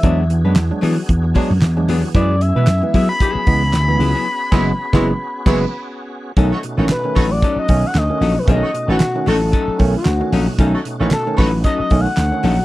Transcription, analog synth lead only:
X:1
M:4/4
L:1/16
Q:"Swing 16ths" 1/4=114
K:Bmix
V:1 name="Analog synth lead"
e2 z12 z2 | =d2 e4 e b8- b- | b12 z4 | z4 B3 =d2 ^d2 f d3 B |
d3 F3 A4- A F4 z | z4 A2 B2 (3d2 d2 f2- f4 |]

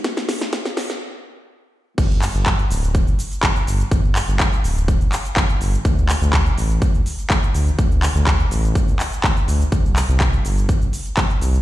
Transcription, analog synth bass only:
X:1
M:4/4
L:1/16
Q:1/4=124
K:Dm
V:1 name="Analog synth bass" clef=bass
z16 | G,,,2 z G,,,2 z D,,,3 G,,, z2 G,,, z G,,, z | G,,,2 z G,,,2 z D,,,3 G,,, z2 G,,, z G,,, z | D,,2 z D,,2 z A,,,3 D,, z2 D,, z D,, z |
D,,2 z D,,2 z A,,,3 D,, z2 D,, z D,, z | C,,2 z C,,2 z G,,,3 C,, z2 C,, z C,, z |]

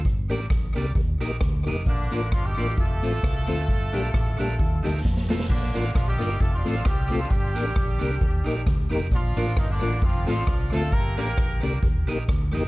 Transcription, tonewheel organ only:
X:1
M:4/4
L:1/16
Q:"Swing" 1/4=132
K:Bb
V:1 name="Tonewheel organ"
z2 [B,DGB] z3 [B,DGB] z [GB]2 [B,EGB] z3 [B,EGB] z | z2 [B,DFB] z3 [B,DFB] z [FA]2 [A,CFA] z3 [A,CFA] z | z2 [G,B,DG] z3 [G,B,DG] z [EG]2 [G,B,EG] z3 [A,CFA] z | z2 [B,DFB] z3 [B,DFB] z [FA]2 [A,CFA] z3 [A,CFA] z |
z2 [B,DGB] z3 [B,DGB] z [GB]2 [B,EGB] z3 [B,EGB] z | z2 [B,DFB] z3 [B,DFB] z [FA]2 [A,CFA] z3 [A,CFA] z | z2 [B,DGB] z3 [B,DGB] z [GB]2 [B,EGB] z3 [B,EGB] z |]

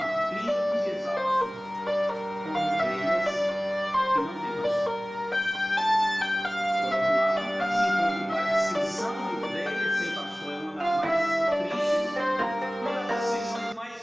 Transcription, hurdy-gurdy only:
X:1
M:6/8
L:1/8
Q:3/8=87
K:Gdor
V:1 name="Hurdy-gurdy"
e2 d d2 c | B2 d B2 f | e2 d d2 c | B2 d B2 g |
g a2 g f2 | e2 d f2 f | e2 d B2 d | g4 z f |
e2 d d2 c | B2 d B2 f |]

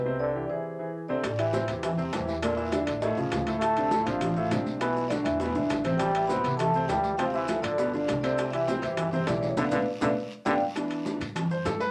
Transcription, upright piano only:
X:1
M:4/4
L:1/8
Q:1/4=202
K:Ephr
V:1 name="Upright piano"
[C,Cc]2 [E,EG] [E,E_A]2 [E,E^G]2 [^B,,^B,^B] | [K:Am] z [E,EG] [C,Cc] [E,EG]2 [C,Cc] [E,EG]2 | [_B,,_B,_B]2 [D,DE]2 [A,,A,A] [^C,^C^E]2 [A,,A,A]- | [A,,A,A] [C,CD] [A,,A,A] [C,CD]2 [A,,A,A] [C,CD]2 |
[B,,B,B]2 [D,D^F]2 [B,,B,B] [D,DE]2 [C,Cc]- | [C,Cc] [E,EG] [C,Cc] [E,EG]2 [C,Cc] [E,EG]2 | [C,Cc]2 [F,FA]2 [B,,B,B] [D,DF]2 [C,Cc]- | [C,Cc] [E,EG] [C,Cc] [E,EG]2 [C,Cc] [E,EG]2 |
[A,B,D] [A,B,D] z [A,B,D] z2 [G,B,D] z | [K:Gmix] [E,B,D]3 z2 c A B |]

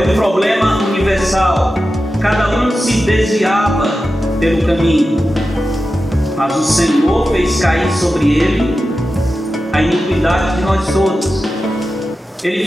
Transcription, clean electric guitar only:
X:1
M:4/4
L:1/16
Q:1/4=79
K:Bm
V:1 name="Clean electric guitar"
z2 [DFc] z2 [DFc] z3 [DFc]2 z2 [DFc] [DEAc]2- | [DEAc] z [DEAc] z2 [DEAc] z3 [DEAc]2 z e [DEABg]3 | z2 [DFc] z2 [DFc] z3 [DFA]2 z2 [DFe] [DEAc]2- | [DEAc] z [DEAc] z2 [DEAc] z3 [DEAc]2 z2 [DEAc]3 |]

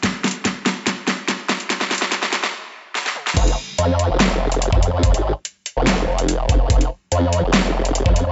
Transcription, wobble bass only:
X:1
M:4/4
L:1/16
Q:1/4=144
K:Cphr
V:1 name="Wobble bass" clef=bass
z16 | z16 | [K:Fm] F,,,2 z2 F,,3 F,,,2 F,,,4 F,,2 F,,- | F,, A,,,2 z4 F,,,2 F,,, F,,,4 F,,,2 |
F,,,2 z2 F,,3 F,,,2 F,,,4 F,,2 F,, |]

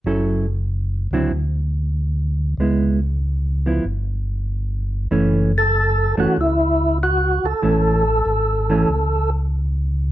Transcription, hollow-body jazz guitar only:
X:1
M:4/4
L:1/8
Q:"Swing" 1/4=95
K:F#m
V:1 name="Hollow-body jazz guitar"
[F,CEA] z2 [D,F,^B,E] z4 | [G,B,E] z2 [^E,B,=E] z4 | [E,A,C] z2 [E,A,C] z4 | [E,A,C] z2 [E,A,C] z4 |]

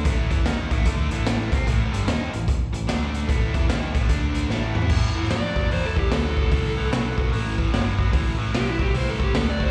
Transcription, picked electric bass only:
X:1
M:4/4
L:1/8
Q:"Swing" 1/4=148
K:Am
V:1 name="Picked electric bass" clef=bass
A,,, E,, ^D,, A,,, =D,, A,,,2 C,, | A,,, G,,, ^D,, A,,, z A,,, =D,,2 | A,,, E,, ^D,, A,,, =D,,2 A,,, E,, | A,,2 F,,2 E,,2 D,,2 |
C,,2 B,,,2 A,,,2 G,,,2 | A,,,2 B,,,2 C,, z D,,2 |]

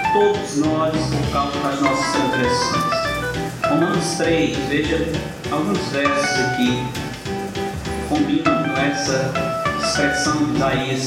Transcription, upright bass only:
X:1
M:4/4
L:1/8
Q:"Swing" 1/4=200
K:Dmix
V:1 name="Upright bass" clef=bass
G,,,4 B,,,2 C,,2 | D,,4 A,,,4 | E,,4 B,,,4 | A,,,4 B,,,2 ^C,,2 |
D,,4 A,,,4 | D,,4 A,,,4 | G,,,4 D,,4 | A,,,4 E,,,4 |
D,,4 B,,,2 A,,,2 |]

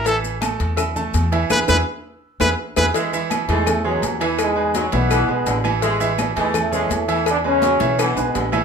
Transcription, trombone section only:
X:1
M:4/4
L:1/8
Q:1/4=166
K:A
V:1 name="Trombone section" clef=bass
z8 | z8 | z3 [G,,G,] [A,,A,] [F,,F,]2 z | [G,,G,]2 [G,,G,] [B,,B,]4 z |
z3 [G,,G,] [A,,A,]2 [A,,A,]2 | [D,D] [C,C]3 [B,,B,]3 z |]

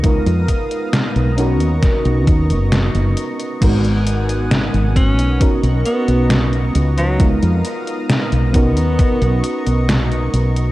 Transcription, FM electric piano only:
X:1
M:4/4
L:1/8
Q:1/4=67
K:Blyd
V:1 name="FM electric piano"
[G,B,DEA]3 [B,CDFA]4- [B,CDFA] | [G,B,DFA]4 [B,CDFA]4 | [G,B,DEA]3 [B,CDFA]4- [B,CDFA] |]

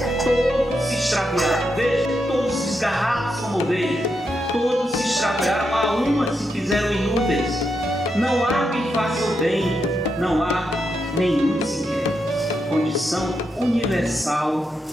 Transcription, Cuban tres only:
X:1
M:4/4
L:1/8
Q:1/4=135
K:A
V:1 name="Cuban tres"
B G2 E2 B2 C | C E2 A2 c2 A- | A E2 C2 A2 D | D F2 A2 d2 B- |
B F2 D2 B2 E | E G2 B2 e2 A- | A E2 C2 A2 D | D F2 A2 d2 A |]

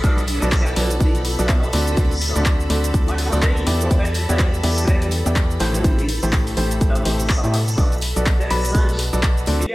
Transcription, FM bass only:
X:1
M:4/4
L:1/16
Q:"Swing 16ths" 1/4=124
K:Bphr
V:1 name="FM bass" clef=bass
B,,,3 B,,,3 B,,,2 B,,,3 B,,,3 D,,2 | D,,3 D,,3 D,,2 D,,3 D,,3 E,,2 | E,,3 E,,3 E,,2 E,,3 E,,3 A,,,2 | A,,,3 A,,,3 A,,,2 A,,,2 A,,,3 A,,3 |
B,,,3 B,,,3 B,,,2 B,,,3 B,,,3 D,,2 |]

